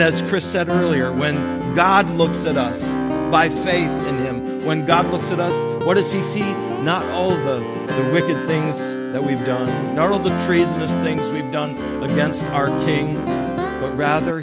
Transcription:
Already playing: nylon-string guitar A4
0.00 steel-string acoustic guitar C4
0.10 baritone saxophone G2, steel-string acoustic guitar F3 C4 F4 A4
0.26 steel-string acoustic guitar F3
0.40 baritone saxophone F2, steel-string acoustic guitar F3
0.45 steel-string acoustic guitar C4
0.70 baritone saxophone F2, steel-string acoustic guitar F3 C4 D4, nylon-string guitar F4
0.75 steel-string acoustic guitar A4
1.00 nylon-string guitar F4
1.15 baritone saxophone F2, steel-string acoustic guitar C4 D4 A4
1.30 baritone saxophone F2, steel-string acoustic guitar F3 C4 D4 A4
1.60 baritone saxophone C2, steel-string acoustic guitar F3 C4 D4 A4, nylon-string guitar A4
1.75 steel-string acoustic guitar C4 D4 A4
2.04 steel-string acoustic guitar C4 D4 A4
2.20 baritone saxophone D2, steel-string acoustic guitar F3 C4 D4 A4
2.50 baritone saxophone F2, steel-string acoustic guitar F3 C4 D4 A4, nylon-string guitar D4
2.66 steel-string acoustic guitar C4 D4 A4
2.80 baritone saxophone C2, steel-string acoustic guitar C3 D#3 G3 C4 G4
3.10 baritone saxophone C2, nylon-string guitar D#4
3.55 baritone saxophone D2, steel-string acoustic guitar G3 C4 D4 G4
3.70 baritone saxophone C2, steel-string acoustic guitar C3 D#3 G3 C4 D4 G4, nylon-string guitar F4
3.99 baritone saxophone D2, steel-string acoustic guitar G3 C4 D4 G4, nylon-string guitar G4
4.44 steel-string acoustic guitar G3 C4 D4 G4
4.59 steel-string acoustic guitar G3 C4 D4 G4
4.88 baritone saxophone D#2, steel-string acoustic guitar C3 D#3 G3 C4 D4 G4, nylon-string guitar A4
5.05 steel-string acoustic guitar G3 C4 D4 G4
5.19 steel-string acoustic guitar A#2 D3 G3 D4 G4, baritone saxophone A#2
5.38 nylon-string guitar G4
5.50 nylon-string guitar A#4
5.81 nylon-string guitar A#4
5.94 baritone saxophone A#2, steel-string acoustic guitar G3 D4 G4 A4
6.09 baritone saxophone A#2, steel-string acoustic guitar A#2 D3 G3 D4 G4
6.39 baritone saxophone A#2, steel-string acoustic guitar G3 D4 G4 A4, nylon-string guitar G4
6.55 steel-string acoustic guitar G3 D4 G4 A4
6.70 nylon-string guitar G4
6.84 steel-string acoustic guitar G3 D4 G4 A4
6.98 baritone saxophone F2, steel-string acoustic guitar G3 D4 G4
7.02 steel-string acoustic guitar A4
7.17 nylon-string guitar F4
7.28 baritone saxophone G2, steel-string acoustic guitar A#2 D3 G3 D4 G4 A4, nylon-string guitar A4
7.42 steel-string acoustic guitar G3 D4 G4 A4
7.58 baritone saxophone A#2
7.73 steel-string acoustic guitar G3 D4 G4 A4
7.87 baritone saxophone C3, steel-string acoustic guitar C3 D#3 G3 C4 D4 G4, nylon-string guitar C5
8.20 nylon-string guitar C5
8.33 baritone saxophone C3, steel-string acoustic guitar G3 C4 D4 G4
8.47 steel-string acoustic guitar C3 D#3 G3 C4 D4 G4, baritone saxophone D3
8.61 steel-string acoustic guitar G3 C4 D4 G4
8.76 baritone saxophone C3, steel-string acoustic guitar G3 C4 D4 G4
9.21 steel-string acoustic guitar C4 D4 G4
9.25 steel-string acoustic guitar G3
9.36 baritone saxophone C3, steel-string acoustic guitar G3 C4 D4 G4
9.65 baritone saxophone A#2, steel-string acoustic guitar C3 D#3 G3 C4 D4 G4
9.81 steel-string acoustic guitar G3 C4 D4 G4
9.98 baritone saxophone D#2
10.10 steel-string acoustic guitar G3 C4 D4 G4
10.26 baritone saxophone F2, steel-string acoustic guitar F3 A3 C4 D4 A4, nylon-string guitar F4
10.59 nylon-string guitar F4
10.72 baritone saxophone F2, steel-string acoustic guitar C4 D4 A4
10.87 baritone saxophone F2, steel-string acoustic guitar F3 A3 C4 D4 A4
11.17 steel-string acoustic guitar A3 C4 D4 A4, nylon-string guitar A4
11.33 steel-string acoustic guitar C4 D4 A4
11.62 steel-string acoustic guitar C4 D4 A4
11.77 baritone saxophone D2, steel-string acoustic guitar A3 C4 D4 A4
12.08 baritone saxophone F2, steel-string acoustic guitar F3 A3 C4 D4 A4, nylon-string guitar D4
12.23 steel-string acoustic guitar C4 D4 A4
12.38 baritone saxophone C2, steel-string acoustic guitar C3 D#3 G3 C4 G4
12.67 baritone saxophone C2, nylon-string guitar D#4
13.13 baritone saxophone D2, steel-string acoustic guitar G3 C4 D4 G4
13.27 baritone saxophone C2, steel-string acoustic guitar C3 D#3 G3 C4 D4 G4, nylon-string guitar F4
13.44 steel-string acoustic guitar G3 C4 D4 G4
13.58 baritone saxophone D2, steel-string acoustic guitar G3 C4 D4 G4, nylon-string guitar G4
14.02 steel-string acoustic guitar G3 C4 D4 G4
14.17 baritone saxophone C2, steel-string acoustic guitar G3 C4 D4 G4

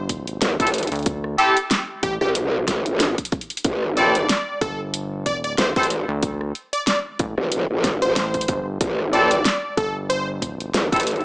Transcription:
Already playing: analog synth bass G1
0.09 kick, closed hi-hat
0.27 closed hi-hat
0.42 wobble bass E2, snare, closed hi-hat
0.60 wobble bass A1, horn section C4 E4 G4 A4, kick, closed hi-hat
0.67 closed hi-hat
0.74 closed hi-hat
0.78 closed hi-hat
0.83 closed hi-hat
0.87 closed hi-hat
0.92 analog synth bass D2, closed hi-hat
0.96 closed hi-hat
0.99 closed hi-hat
1.03 closed hi-hat
1.06 kick, closed hi-hat
1.24 cross-stick
1.38 horn section C4 E4 G4 A4, digital synth lead G4, closed hi-hat
1.57 closed hi-hat
1.71 snare, closed hi-hat
2.03 analog synth bass A1, digital synth lead G4, kick, closed hi-hat
2.21 wobble bass C2, digital synth lead G4, cross-stick
2.35 closed hi-hat
2.68 wobble bass A1, kick, cross-stick, snare, closed hi-hat
2.86 closed hi-hat
3.00 snare, closed hi-hat
3.18 kick, closed hi-hat
3.25 closed hi-hat
3.32 kick, closed hi-hat
3.41 closed hi-hat
3.50 closed hi-hat
3.57 closed hi-hat
3.64 wobble bass A1, kick, closed hi-hat
3.83 cross-stick
3.97 horn section C4 E4 G4 A4, digital synth lead D5, closed hi-hat
4.15 closed hi-hat
4.29 snare, closed hi-hat
4.61 analog synth bass G1, digital synth lead A4, kick, closed hi-hat
4.94 closed hi-hat
5.26 digital synth lead D5, kick, closed hi-hat
5.44 digital synth lead D5, closed hi-hat
5.58 wobble bass E2, digital synth lead C5, snare, closed hi-hat
5.76 wobble bass A1, horn section C4 E4 G4 A4, digital synth lead C5, kick, closed hi-hat
5.83 closed hi-hat
5.90 closed hi-hat
6.09 analog synth bass D2
6.23 kick, closed hi-hat
6.41 cross-stick
6.55 closed hi-hat
6.73 digital synth lead D5, closed hi-hat
6.87 digital synth lead D5, snare, closed hi-hat
7.19 analog synth bass A1, kick, closed hi-hat
7.38 wobble bass A1, cross-stick
7.52 closed hi-hat
7.70 wobble bass A1
7.84 kick, cross-stick, snare, closed hi-hat
8.02 digital synth lead C5, closed hi-hat
8.16 analog synth bass A1, snare, closed hi-hat
8.34 kick, closed hi-hat
8.41 closed hi-hat
8.48 analog synth bass G1, kick, closed hi-hat
8.81 wobble bass A1, kick, closed hi-hat
8.99 cross-stick
9.13 horn section C4 E4 G4 A4, digital synth lead D5, closed hi-hat
9.31 closed hi-hat
9.45 snare, closed hi-hat
9.77 analog synth bass G1, digital synth lead A4, kick, closed hi-hat
10.10 digital synth lead C5, closed hi-hat
10.42 kick, closed hi-hat
10.60 closed hi-hat
10.74 wobble bass E2, snare, closed hi-hat
10.92 wobble bass A1, horn section C4 E4 G4 A4, kick, closed hi-hat
10.96 closed hi-hat
11.00 closed hi-hat
11.03 closed hi-hat
11.07 closed hi-hat
11.16 closed hi-hat
11.21 closed hi-hat

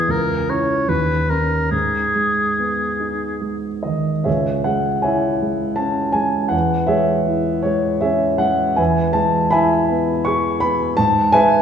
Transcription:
Already playing: grand piano E2 B3 E4, oboe G#4
0.08 grand piano C#2, oboe A#4
0.49 grand piano C#4 E4, oboe C#5
0.88 grand piano D#2, oboe B4
1.30 grand piano C#4 D#4, oboe A#4
1.71 grand piano G#2, oboe G#4
2.15 grand piano G#3
2.58 grand piano B3
3.00 grand piano D#4
3.41 grand piano G#3
3.83 grand piano D#3 D#5
4.24 grand piano C#2 G#4 C#5 E5
4.64 grand piano G#3 F#5
5.02 grand piano E4 C#5 E5 G#5
5.42 grand piano G#3
5.76 grand piano C#4 A5
6.13 grand piano G#3 G#5
6.49 grand piano E2 F#5
6.87 grand piano G#3 G#4 C#5 E5
7.27 grand piano E4
7.63 grand piano G#3 C#5
8.01 grand piano C#4 G#4 C#5 E5
8.38 grand piano G#3 F#5
8.76 grand piano E2 B4 E5 G#5
9.13 grand piano G#3 A5
9.50 grand piano E4 E5 G#5 B5
9.90 grand piano B3
10.25 grand piano G#4 C#6
10.60 grand piano B3 B5
10.97 grand piano G#2 A5
11.32 grand piano G#3 B4 E5 G#5

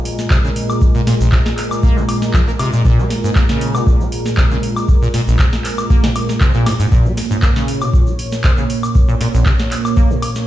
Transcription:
Already playing: analog synth pad A#2 G#3 A#4
0.05 open hi-hat
0.19 snare, shaker
0.30 acid bass C3, kick, clap, shaker
0.44 acid bass C#3, shaker
0.56 open hi-hat
0.70 high woodblock, shaker
0.81 kick, shaker
0.95 acid bass A#2, shaker
1.07 acid bass A#2, snare, open hi-hat
1.20 acid bass A#1, shaker
1.32 acid bass C3, kick, clap, shaker
1.46 snare, shaker
1.57 clap, open hi-hat
1.71 high woodblock, shaker
1.83 acid bass A#3, kick, shaker
1.97 acid bass A#2, shaker
2.09 open hi-hat, high woodblock
2.22 snare, shaker
2.34 acid bass F3, kick, clap, shaker
2.48 acid bass A#3, shaker
2.59 acid bass C3, open hi-hat, high woodblock
2.73 acid bass A#2, shaker
2.85 acid bass A#2, kick, shaker
2.98 acid bass G#3, shaker
3.10 snare, open hi-hat
3.24 acid bass G#2, shaker
3.35 acid bass A#3, kick, clap, shaker
3.49 acid bass C#3, snare, shaker
3.61 open hi-hat
3.75 acid bass A#2, high woodblock, shaker
3.87 kick, shaker
4.00 acid bass G#3, shaker
4.12 open hi-hat
4.26 snare, shaker
4.37 acid bass C3, kick, clap, shaker
4.51 acid bass C#3, shaker
4.63 open hi-hat
4.76 high woodblock, shaker
4.88 kick, shaker
5.02 acid bass A#2, shaker
5.14 acid bass A#2, snare, open hi-hat
5.27 acid bass A#1, shaker
5.39 acid bass C3, kick, clap, shaker
5.53 snare, shaker
5.64 clap, open hi-hat
5.78 high woodblock, shaker
5.90 acid bass A#3, kick, shaker
6.04 acid bass A#2, snare, shaker
6.16 open hi-hat, high woodblock
6.29 snare, shaker
6.41 acid bass C3, kick, clap, shaker
6.54 acid bass A#2, shaker
6.66 acid bass G#2, snare, open hi-hat, high woodblock
6.80 acid bass G#2, open hi-hat, shaker
6.92 acid bass A#2, analog synth pad A#3 C#5, kick, shaker
7.05 acid bass G#3, shaker
7.17 snare, open hi-hat
7.31 acid bass G#2, shaker
7.42 acid bass A#3, kick, clap, shaker
7.56 acid bass C#3, snare, shaker
7.68 open hi-hat
7.81 acid bass A#2, high woodblock, shaker
7.94 kick, shaker
8.07 acid bass G#3, shaker
8.19 open hi-hat
8.32 snare, shaker
8.44 acid bass C3, kick, clap, shaker
8.57 acid bass C#3, shaker
8.70 open hi-hat
8.83 high woodblock, shaker
8.95 kick, shaker
9.09 acid bass A#2, shaker
9.21 acid bass A#2, snare, open hi-hat
9.34 acid bass A#1, shaker
9.46 acid bass C3, kick, clap, shaker
9.59 snare, shaker
9.71 clap, open hi-hat
9.85 high woodblock, shaker
9.97 acid bass A#3, kick, shaker
10.10 acid bass A#2, shaker
10.22 open hi-hat, high woodblock
10.35 snare, shaker

